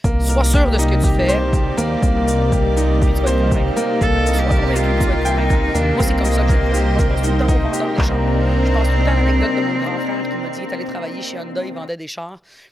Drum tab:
SH |xxxxxxxx|xxxxxxxx|xxxxxxxx|xxxxxxxx|
CP |--------|--------|--------|--------|
BD |o-o-o-o-|o-o-o-o-|o-o-o-o-|o-o-o-o-|

SH |--------|--------|
CP |x-------|--------|
BD |o-------|--------|